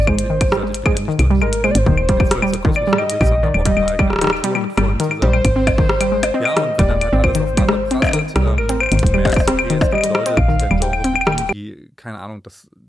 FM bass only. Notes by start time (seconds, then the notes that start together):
Already playing: G#1
1.19 C2
1.42 G#1
1.75 G#1
1.86 D#1
3.21 A#1
3.54 D#1
4.78 G1
5.22 A#1
5.45 G#1
6.79 D#1
7.13 G#1
8.36 C2
8.58 G#1
8.92 G#1
9.03 D#1
10.37 A#1
10.71 D#1